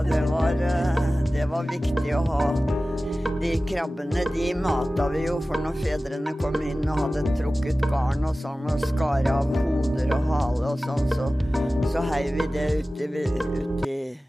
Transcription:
Already playing: sub bass C2, tine electric piano C3 A#3 D#4 D5
0.10 tine electric piano C3 A#3 D#4 D5, kick, low woodblock, shaker
0.27 shaker
0.39 sub bass C2, tine electric piano C3 A#3 D#4 D5, kick, shaker
0.69 shaker
0.83 sub bass C2, shaker
0.97 cross-stick, low woodblock, shaker
1.26 kick, shaker
1.41 shaker
1.55 shaker
1.69 low woodblock
1.82 sub bass C2, tine electric piano C3 A#3 D#4 D5, kick, shaker
1.97 cross-stick, shaker
2.11 sub bass C2, shaker
2.26 kick
2.39 tine electric piano C3 A#3 D#4 D5, low woodblock, shaker
2.55 sub bass C2, shaker
2.67 sub bass F1, tine electric piano F3 D#4 G4 G#4, kick, shaker
2.98 shaker
3.11 sub bass F1, shaker
3.26 cross-stick, low woodblock, shaker
3.54 kick, shaker
3.70 shaker
3.84 shaker
4.11 tine electric piano F3 D#4 G4 G#4, kick, shaker
4.26 sub bass F1, cross-stick, shaker
4.41 shaker
4.54 sub bass F1
4.67 tine electric piano F3 D#4 G4 G#4, kick, low woodblock, shaker
4.84 shaker
4.95 sub bass D#1, tine electric piano D#3 D4 F4 G4, kick, shaker
5.27 shaker
5.41 sub bass D#1, shaker
5.54 cross-stick, low woodblock, shaker
5.83 kick, shaker
5.98 shaker
6.13 shaker
6.26 low woodblock
6.39 sub bass D#1, tine electric piano D#3 D4 F4 G4, kick, shaker
6.54 cross-stick, shaker
6.69 shaker
6.83 sub bass A#1, kick
6.96 tine electric piano D#3 D4 F4 G4, low woodblock, shaker
7.12 sub bass G1, shaker
7.24 sub bass C2, tine electric piano C3 A#3 D#4 D5, kick, shaker
7.55 shaker
7.69 sub bass C2, shaker
7.83 cross-stick, low woodblock, shaker
8.11 kick, shaker
8.27 shaker
8.41 shaker
8.67 tine electric piano C3 A#3 D#4 D5, kick, shaker
8.83 sub bass C2, cross-stick, shaker
8.98 shaker
9.12 sub bass C2
9.25 tine electric piano C3 A#3 D#4 D5, kick, low woodblock, shaker
9.41 shaker
9.53 sub bass C2, tine electric piano C3 A#3 D#4 D5, kick, shaker
9.84 shaker
9.98 sub bass C2, shaker
10.11 cross-stick, low woodblock, shaker
10.40 kick, shaker
10.55 shaker
10.69 shaker
10.83 low woodblock
10.97 sub bass C2, tine electric piano C3 A#3 D#4 D5, kick, shaker
11.12 cross-stick, shaker
11.26 sub bass C2, shaker
11.40 kick
11.54 tine electric piano C3 A#3 D#4 D5, low woodblock, shaker
11.69 sub bass C2, shaker
11.81 sub bass F1, tine electric piano F3 D#4 G4 G#4, kick, shaker
12.12 shaker
12.26 sub bass F1, shaker
12.40 cross-stick, low woodblock, shaker
12.69 kick, shaker
12.84 shaker
12.98 shaker
13.25 tine electric piano F3 D#4 G4 G#4, kick, shaker
13.40 sub bass F1, cross-stick, shaker
13.55 shaker
13.69 sub bass F1

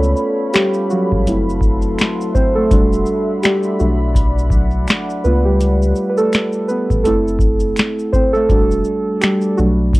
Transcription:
Already playing: sub bass C#2, synth keys A3 B3 C#4 F4 A4 C#5, ambient pad A4 C#5 F5 B5
0.03 shaker
0.17 shaker
0.54 synth keys G3 G4, finger snap, snare, closed hi-hat, shaker
0.74 shaker
0.90 synth keys F#3 F#4, shaker
1.12 sub bass A1, kick
1.26 sub bass F#1, synth keys A3 C4 E4, ambient pad A4 E5 F#5 C6, closed hi-hat, shaker
1.50 shaker
1.61 sub bass F#1, kick, shaker
1.82 shaker
1.98 finger snap, snare, closed hi-hat, shaker
2.01 finger snap
2.21 shaker
2.34 synth keys C4 C5, kick, shaker
2.55 synth keys A3 A4
2.71 sub bass E1, synth keys G3 D4 F#4, ambient pad D5 B5, kick, closed hi-hat, shaker
2.93 shaker
3.06 shaker
3.43 synth keys G3 G4, finger snap, snare, closed hi-hat, shaker
3.45 finger snap
3.63 shaker
3.79 sub bass B1, synth keys F#3 A3 D4 F#4, ambient pad A4 F#5, shaker
4.15 kick, closed hi-hat, shaker
4.38 shaker
4.50 sub bass B1, kick, shaker
4.71 shaker
4.88 finger snap, snare, closed hi-hat, shaker
4.90 finger snap
5.10 shaker
5.24 sub bass C#2, synth keys A3 B3 F4 B4, shaker
5.45 synth keys G3 G4
5.61 closed hi-hat, shaker
5.82 shaker
5.95 shaker
6.09 synth keys B4
6.17 synth keys A3 A4, shaker
6.33 finger snap, snare, closed hi-hat, shaker
6.35 finger snap
6.53 shaker
6.68 synth keys B3 B4, shaker
6.90 sub bass A1, kick, shaker
7.04 sub bass F#1, synth keys A3 C4 E4 A4, closed hi-hat, shaker
7.28 shaker
7.39 sub bass F#1, kick, shaker
7.60 shaker
7.76 finger snap, snare, closed hi-hat, shaker
7.80 finger snap
7.99 shaker
8.13 synth keys C4 C5, kick, shaker
8.33 synth keys A3 A4, shaker
8.49 sub bass E1, synth keys G3 D4 F#4, ambient pad B5, kick, closed hi-hat, shaker
8.71 shaker
8.85 shaker
9.21 synth keys G3 G4, finger snap, snare, closed hi-hat, shaker
9.24 finger snap
9.41 shaker
9.57 sub bass B1, synth keys F#3 A3 D4 F#4, ambient pad A4 D5 F#5, shaker
9.93 kick, closed hi-hat, shaker

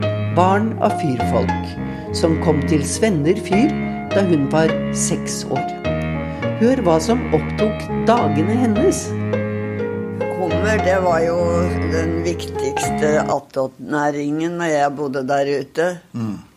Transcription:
Already playing: cello G#2, steel-string acoustic guitar F3 G#3 C4
0.02 steel-string acoustic guitar G#2, felt piano D#5
0.32 steel-string acoustic guitar C4
0.61 steel-string acoustic guitar F3
0.90 steel-string acoustic guitar F4, felt piano F5
1.19 steel-string acoustic guitar F2, cello F2, felt piano F5
1.48 steel-string acoustic guitar D#4, felt piano G#5
1.77 cello C2, steel-string acoustic guitar D#3
2.06 cello F2, steel-string acoustic guitar G#3
2.36 steel-string acoustic guitar F2
2.65 steel-string acoustic guitar D#4
2.94 steel-string acoustic guitar D#3
3.23 steel-string acoustic guitar F4
3.52 cello C#2, steel-string acoustic guitar C#3, felt piano F5
3.82 steel-string acoustic guitar D#4
4.11 cello G#2, steel-string acoustic guitar F3, felt piano D#5
4.40 cello C#2, steel-string acoustic guitar G#3
4.68 steel-string acoustic guitar C#3, felt piano C#5
4.98 steel-string acoustic guitar D#4
5.27 steel-string acoustic guitar F3
5.56 steel-string acoustic guitar F4, felt piano F5
5.85 cello D#2, steel-string acoustic guitar D#3, felt piano D#5
6.14 steel-string acoustic guitar C#4
6.42 cello A#2, steel-string acoustic guitar A#3, felt piano C#5
6.72 cello D#2, steel-string acoustic guitar A#3
7.01 steel-string acoustic guitar D#3
7.31 steel-string acoustic guitar C#4
7.59 steel-string acoustic guitar A#3, felt piano D#5
7.89 cello C#2, steel-string acoustic guitar G#4
8.17 cello G#2, steel-string acoustic guitar G#2, felt piano F5
8.47 steel-string acoustic guitar C4
8.76 cello D#2, steel-string acoustic guitar F3, felt piano D#5
9.05 cello G#2, steel-string acoustic guitar G#3
9.33 steel-string acoustic guitar G#2, felt piano C5
9.63 steel-string acoustic guitar C4
9.79 felt piano A#4
9.93 steel-string acoustic guitar F3
10.21 steel-string acoustic guitar G#4, felt piano C5
10.50 cello F2, steel-string acoustic guitar F2, felt piano D#5
10.79 steel-string acoustic guitar C4, felt piano F5
11.09 cello C2, steel-string acoustic guitar D#3
11.38 cello F2, steel-string acoustic guitar G#3
11.67 steel-string acoustic guitar F2
11.96 steel-string acoustic guitar C4
12.25 steel-string acoustic guitar D#3
12.55 steel-string acoustic guitar G#4
12.77 felt piano G5
12.83 cello C#2, steel-string acoustic guitar C#3, felt piano F5
13.13 steel-string acoustic guitar D#4

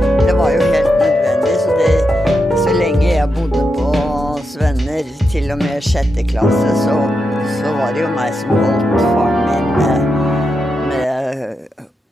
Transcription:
Already playing: sub bass A1, upright piano G#3 B3 C#4 B4
0.02 upright piano C#5, snare, shaker
0.19 upright piano A4, kick, closed hi-hat
0.42 sub bass F#1, upright piano B4, closed hi-hat, shaker
0.60 sub bass E1, upright piano C#5, snare, closed hi-hat, shaker
0.85 upright piano D5, shaker
1.00 upright piano E5, shaker
1.04 closed hi-hat
1.26 upright piano C#5, shaker
1.42 upright piano A4, shaker
1.46 closed hi-hat
1.68 upright piano B4, shaker
1.84 upright piano C#5, kick, closed hi-hat
2.09 sub bass G#1, upright piano E5, shaker
2.25 sub bass D#1, upright piano F3 G3 D4 D5, snare, closed hi-hat, shaker
2.50 upright piano A#4, shaker
2.67 upright piano A4, closed hi-hat
2.94 sub bass A#1, kick, shaker
3.10 sub bass A1, closed hi-hat, shaker
3.36 snare, shaker
3.51 upright piano B3 C#4 G#4, closed hi-hat
3.75 sub bass B1, closed hi-hat, shaker
3.94 sub bass E1, snare, closed hi-hat, shaker
4.18 shaker
4.33 closed hi-hat, shaker
4.60 kick, shaker
4.75 closed hi-hat, shaker
5.02 shaker
5.19 kick, closed hi-hat
5.42 sub bass D1, shaker
5.61 snare, closed hi-hat, shaker
5.84 kick, shaker
6.02 sub bass A#1, closed hi-hat
6.27 closed hi-hat, shaker
6.41 upright piano A2 G#3 B3, analog synth pad C#4 B4 G#5 A5
6.46 upright piano C4 E4
6.52 upright piano C#4
8.49 upright piano A2 G#3 B3
8.54 upright piano C#4 E4
8.91 upright piano D#2 G3 A#3, analog synth pad D#3 D5 F5 G5
8.95 upright piano D4 E4
9.03 upright piano F4
9.75 upright piano D2 F#3 A3, analog synth pad D3 C#5 E5 F#5
9.79 upright piano C#4 E4

